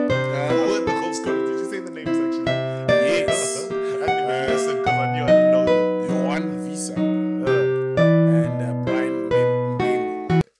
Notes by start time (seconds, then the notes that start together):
0.10 C3 C5
0.49 C4 E4 B4
0.87 A4
1.26 C4 E4 G4
2.06 C4 E4
2.46 C3 E5
2.88 A#3 G4 D5
3.28 E5
3.70 A#3 G4
4.08 F#5
4.48 A#3 G4 E5
4.87 B2 F#5
5.28 F#3 D#4 D#5
5.67 B4
6.08 F#3 D#4
6.96 F#3 D#4
7.46 C3 G4
7.97 E3 E4 D5
8.44 B2
8.87 G3 E4 C5
9.31 B2 B4
9.79 A3 D#4 F#4
10.30 E3 F#4